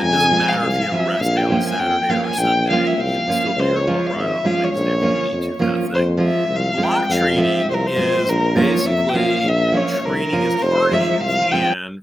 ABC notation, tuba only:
X:1
M:2/4
L:1/8
Q:"Swing 16ths" 1/4=102
K:none
V:1 name="Tuba" clef=bass
F,,2 C,, z | _B,,,2 F,, z | _B,,,2 C,, z | _D,,2 _A,,, z |
_B,,,2 F,, z | F,,2 C,, z | F,,2 C,, z | _B,,,2 F,, z |
_B,,,2 C,, z | F,,,2 C,, z |]